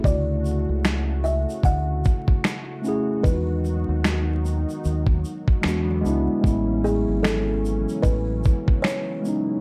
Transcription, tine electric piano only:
0.03 C#3 A3
0.07 E4 F#4
2.82 A3 C#4
2.86 E4 G#4
3.21 G#3 B3
3.26 D#4 F4
3.34 F#4
5.62 G#3 B3
5.66 D4 F#4
6.01 G#3 B3
6.06 D4 E4
6.41 G#3 B3
6.46 C#4 E4
9.22 G#3 B3
9.26 C#4 D#4

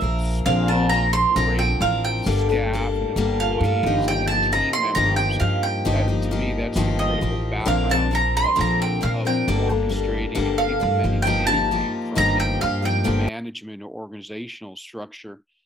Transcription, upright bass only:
0.02 A#1
0.46 A#1
1.36 A#1
1.80 A1
2.26 G1
3.16 G1
3.61 G2
3.83 G1
4.96 G1
5.41 G2
5.86 G1
6.76 G1
7.22 A1
7.67 A#1
8.59 A#1
9.04 A#2
9.48 G1
10.37 G1
10.83 G2
11.04 G1
12.17 G1
12.63 G2
13.07 G1

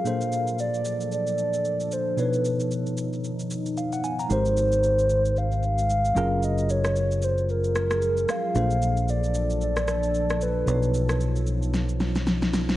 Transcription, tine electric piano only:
0.04 A#2 A#3 D4 A4 C5
2.17 B2 B3 D#4 B4 C#5
3.78 F5
3.93 F#5
4.04 G#5
4.19 A#5
4.29 G#3 D#4 G4 A#4 C5
6.15 F#3 C#4 F4 G#4 A#4
8.54 A#2 A#3 D4 A4 C5
10.66 B2 B3 D4 B4 C#5
10.74 D#4

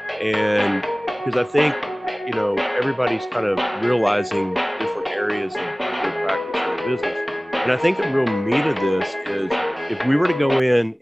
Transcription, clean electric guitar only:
0.08 F#4
0.33 A#4
0.58 G#4
0.82 A#4
1.07 F#4
1.58 G#4
1.82 F#4
2.07 F#4
2.32 A#4
2.57 G#4
2.82 A#4
3.07 F#4
3.81 G#4
4.06 F#4
4.31 A#4
4.56 G#4
4.81 A#4
5.05 F#4
5.55 G#4
5.80 F#4
6.04 G#4
6.29 B4
6.54 A#4
6.78 B4
7.03 G#4
7.77 A#4
8.02 G#4
8.27 B4
8.52 A#4
8.76 B4
9.00 G#4
9.50 A#4
9.75 G#4
10.00 G#4
10.25 B4
10.50 A#4

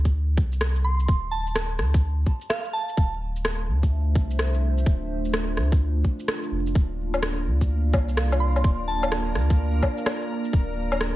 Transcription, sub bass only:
Already playing: D2
0.38 C2
1.08 D1
1.79 D2
2.97 D1
3.68 D2
4.15 C2
4.86 D1
5.57 D2
6.52 F1
6.75 D1
7.46 D2
7.93 C2
8.64 D1
9.35 D2
10.53 D1

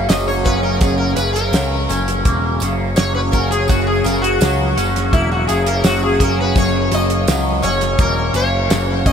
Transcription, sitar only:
0.09 D#5
0.28 C#5
0.44 B4
0.63 A#4
0.82 G#4
0.98 A#4
1.16 B4
1.33 A#4
2.96 C#5
3.15 B4
3.32 A#4
3.51 G#4
3.69 F#4
3.87 G#4
4.04 A#4
4.22 F#4
5.13 E4
5.32 F#4
5.47 G#4
5.67 A#4
5.86 F#4
6.03 G#4
6.22 A#4
6.40 B4
6.58 C#5
6.94 D#5
7.63 C#5
8.01 A#4
8.36 C#5
9.06 D#5

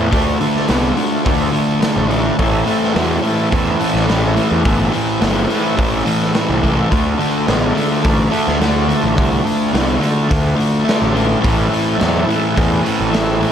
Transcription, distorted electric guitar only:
0.11 D3 A3
0.41 D3 A3
0.68 D3 B3
0.96 D3 A3
1.25 D3 A3
1.52 D3 A3
1.80 D3 A3
2.09 D3 A3
2.39 A2 E3
2.66 A2 E3
2.95 A2 F#3
3.22 A2 E3
3.51 A2 E3
3.80 A2 E3
4.08 A2 E3
4.36 A2 E3
4.65 A2 E3
4.91 A2 E3
5.21 A2 F#3
5.48 A2 E3
5.76 A2 E3
6.05 A2 E3
6.34 A2 E3
6.62 A2 E3
6.90 D3 A3
7.18 D3 A3
7.47 D3 B3
7.75 D3 A3
8.02 D3 A3
8.31 D3 A3
8.61 D3 A3
8.88 D3 A3
9.16 D3 A3
9.44 D3 A3
9.73 D3 B3
10.00 D3 A3
10.29 D3 A3
10.55 D3 A3
10.85 D3 A3
11.13 D3 A3
11.41 A2 E3
11.69 A2 E3
11.97 A2 F#3
12.27 A2 E3
12.55 A2 E3
12.83 A2 E3
13.10 A2 E3
13.40 A2 E3

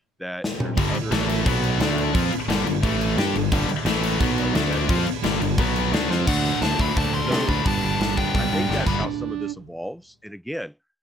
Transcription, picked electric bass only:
0.77 G1
0.95 muted picked electric bass stroke
1.11 A1
1.46 B1
1.80 D2
2.15 F2
2.48 G1
2.66 G1
2.83 A1
3.17 G2
3.34 G1
3.52 G1
3.85 A1
4.20 B1
4.54 D2
4.90 F2
5.25 G1
5.41 G1
5.58 B1
5.92 D2
6.10 F2
6.28 D2
6.62 D2
6.79 D2
6.97 D2
7.31 C3
7.49 D2
7.66 G1
7.83 G1
7.99 G1
8.34 B1
8.53 G2
8.69 G1
8.86 G1

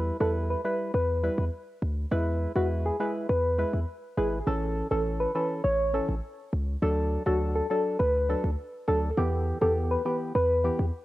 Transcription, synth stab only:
Already playing: G3 E4 B4
0.20 G3 E4 B4
0.64 G3 E4 B4
1.23 G3 E4 B4
2.11 G#3 E4 B4
2.56 G#3 E4 B4
3.00 G#3 E4 B4
3.58 G#3 E4 B4
4.17 G#3 E4 B4
4.47 E3 C#4 A4
4.91 E3 C#4 A4
5.35 E3 C#4 A4
5.94 E3 C#4 A4
6.82 F#3 D4 A4
7.26 F#3 D4 A4
7.70 F#3 D4 A4
8.29 F#3 D4 A4
8.88 F#3 D4 A4
9.17 E3 B3 G4
9.61 E3 B3 G4
10.05 E3 B3 G4
10.64 E3 B3 G4

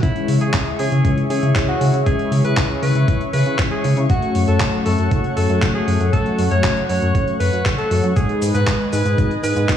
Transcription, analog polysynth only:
0.03 E3
1.30 E3 G#3 C#4 E4
1.56 E3 G#3 C#4 E4
2.07 E3 G#3 C#4 E4
3.34 E3 G#3 C#4 E4
3.59 E3 G#3 C#4 E4
4.10 A3
5.37 F#3 A3 C#4 F#4
5.62 F#3 A3 C#4 F#4
6.13 F#3 A3 C#4 F#4
7.79 F#3 A3 C#4 F#4
7.91 F#3 A3 C#4 F#4
8.16 G#3 B3 G#4
9.44 G#3 B3 D#4 G#4
9.69 G#3 B3 D#4 G#4

